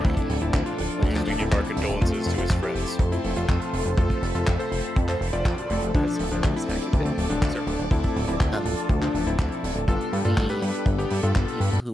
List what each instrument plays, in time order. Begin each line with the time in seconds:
Already playing: string machine A4 D5 A5 D6
0.04 analog synth bass D2, analog polysynth F3 A3 D4 A4, electric grand piano C4 E4, kick, closed hi-hat
0.17 kick, closed hi-hat
0.29 analog synth bass D1, open hi-hat
0.41 analog synth bass D1, electric grand piano C4 E4, closed hi-hat
0.53 analog synth bass D2, kick, clap, closed hi-hat
0.66 electric grand piano D4 F4, closed hi-hat
0.78 analog synth bass D1, open hi-hat
0.91 closed hi-hat
1.03 analog synth bass D2, kick, closed hi-hat
1.15 electric grand piano F3 D4, clap, closed hi-hat
1.27 analog synth bass D1, analog polysynth F3 A3 D4 A4, open hi-hat
1.40 analog synth bass D1, electric grand piano C4 E4, closed hi-hat
1.52 analog synth bass D2, analog polysynth F3 A3 D4 A4, kick, clap, closed hi-hat
1.64 closed hi-hat
1.76 analog synth bass D1, open hi-hat
1.88 analog synth bass D1, closed hi-hat
2.01 analog synth bass F2, analog polysynth F3 A3 C4 A4, electric grand piano A3 F4, string machine A4 C5 C6, kick, closed hi-hat
2.14 closed hi-hat
2.26 analog synth bass F1, open hi-hat
2.38 analog synth bass F1, electric grand piano A3 F4, closed hi-hat
2.50 analog synth bass F2, kick, clap, closed hi-hat
2.62 electric grand piano E4 G4, closed hi-hat
2.75 analog synth bass F1, open hi-hat
2.88 closed hi-hat
2.99 analog synth bass F2, kick, closed hi-hat
3.12 electric grand piano C4 E4, closed hi-hat
3.24 analog synth bass F1, analog polysynth F3 A3 C4 A4, open hi-hat
3.36 analog synth bass F1, electric grand piano A3 F4, closed hi-hat
3.49 analog synth bass F2, analog polysynth F3 A3 C4 A4, kick, clap, closed hi-hat
3.61 closed hi-hat
3.73 analog synth bass F1, open hi-hat
3.86 analog synth bass F1, closed hi-hat
3.98 analog synth bass F2, analog polysynth F3 A3 C4 A4, electric grand piano F4 A4, string machine B5, kick, closed hi-hat
4.10 kick, closed hi-hat
4.22 analog synth bass F1, open hi-hat
4.35 analog synth bass F1, electric grand piano F4 A4, closed hi-hat
4.46 analog synth bass F2, kick, clap, closed hi-hat
4.59 electric grand piano A4 C5, closed hi-hat
4.72 analog synth bass F1, open hi-hat
4.83 closed hi-hat
4.96 analog synth bass F2, kick, closed hi-hat
5.08 electric grand piano A4 C5, clap, closed hi-hat
5.21 analog synth bass F1, open hi-hat
5.33 analog synth bass F1, electric grand piano F4 D5, closed hi-hat
5.45 analog synth bass F2, kick, clap, closed hi-hat
5.58 closed hi-hat
5.70 analog synth bass F1, analog polysynth F3 A3 C4 A4, open hi-hat
5.82 analog synth bass F1, closed hi-hat
5.94 analog synth bass D2, analog polysynth F3 A3 D4 A4, electric grand piano F3 D4, string machine D5 A5 D6, kick, closed hi-hat
6.07 closed hi-hat
6.19 analog synth bass D1, open hi-hat
6.31 analog synth bass D1, electric grand piano F3 D4, closed hi-hat
6.44 analog synth bass D2, kick, clap, closed hi-hat
6.56 electric grand piano C4 E4, closed hi-hat
6.69 analog synth bass D1, open hi-hat
6.81 closed hi-hat
6.93 analog synth bass D2, kick, closed hi-hat
7.05 electric grand piano A3 C4, closed hi-hat
7.17 analog synth bass D1, analog polysynth F3 A3 D4 A4, open hi-hat
7.30 analog synth bass D1, electric grand piano F3 D4, closed hi-hat
7.42 analog synth bass D2, analog polysynth F3 A3 D4 A4, kick, clap, closed hi-hat
7.55 closed hi-hat
7.67 analog synth bass D1, open hi-hat
7.79 analog synth bass D1, closed hi-hat
7.91 analog synth bass D2, analog polysynth F3 A3 D4 A4, electric grand piano C4 E4, kick, closed hi-hat
8.03 kick, closed hi-hat
8.16 analog synth bass D1, open hi-hat
8.28 analog synth bass D1, electric grand piano C4 E4, closed hi-hat
8.40 analog synth bass D2, kick, clap, closed hi-hat
8.53 electric grand piano D4 F4, closed hi-hat
8.65 analog synth bass D1, open hi-hat
8.77 closed hi-hat
8.89 analog synth bass D2, kick, closed hi-hat
9.02 electric grand piano F3 D4, clap, closed hi-hat
9.14 analog synth bass D1, analog polysynth F3 A3 D4 A4, open hi-hat
9.27 analog synth bass D1, electric grand piano C4 E4, closed hi-hat
9.39 analog synth bass D2, analog polysynth F3 A3 D4 A4, kick, clap, closed hi-hat
9.52 closed hi-hat
9.63 analog synth bass D1, open hi-hat
9.76 analog synth bass D1, closed hi-hat
9.88 analog synth bass G1, analog polysynth G3 B3 D4 A4, electric grand piano F4 A4, string machine D5 G5 B5, kick, closed hi-hat
10.01 closed hi-hat
10.13 analog synth bass G2, open hi-hat
10.24 analog synth bass G2, electric grand piano F4 A4, closed hi-hat
10.37 analog synth bass G1, kick, clap, closed hi-hat
10.49 electric grand piano G4 B4, closed hi-hat
10.62 analog synth bass G2, open hi-hat
10.74 closed hi-hat
10.86 analog synth bass G1, kick, closed hi-hat
10.98 electric grand piano B3 G4, closed hi-hat
11.10 analog synth bass G2, analog polysynth G3 B3 D4 A4, open hi-hat
11.23 analog synth bass G2, electric grand piano F4 A4, closed hi-hat
11.35 analog synth bass G1, analog polysynth G3 B3 D4 A4, kick, clap, closed hi-hat
11.48 closed hi-hat
11.60 analog synth bass G2, open hi-hat
11.72 analog synth bass G2, closed hi-hat